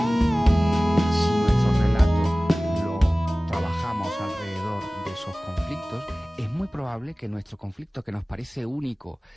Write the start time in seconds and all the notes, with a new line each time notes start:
Already playing: B2 F#3 G#3 A#3 D#4 E4 A#4
0.21 D#2, closed hi-hat
0.35 G#4
0.45 E2 E3 F#3 G#3 B3 E4 G#4, kick, closed hi-hat
0.72 snare, closed hi-hat
0.97 G#4, snare, closed hi-hat
1.23 closed hi-hat
1.48 B1 B3, kick, closed hi-hat
1.74 C#4, closed hi-hat
1.99 E2 D#4, kick, closed hi-hat
2.24 E4 B5, closed hi-hat
2.50 E4 E5, snare, closed hi-hat
2.76 closed hi-hat
3.01 E2 E4, kick, closed hi-hat
3.27 D#4, closed hi-hat
3.53 B3 B4, cross-stick, closed hi-hat
3.79 closed hi-hat
4.04 D#4 C#5, closed hi-hat
4.29 E4, closed hi-hat
4.44 B4
4.56 B4, closed hi-hat
4.81 D#4, closed hi-hat
5.05 C#4 C#5, cross-stick, closed hi-hat
5.33 D#5, closed hi-hat
5.57 E2 E4, kick, closed hi-hat
5.82 D#4, closed hi-hat
6.08 E2 B3, cross-stick, closed hi-hat
6.34 closed hi-hat
6.59 E2 D#4, kick, closed hi-hat
6.85 E4, closed hi-hat
7.10 D#2, kick, closed hi-hat
7.36 D#4, closed hi-hat
7.61 C#4, cross-stick, closed hi-hat
7.87 closed hi-hat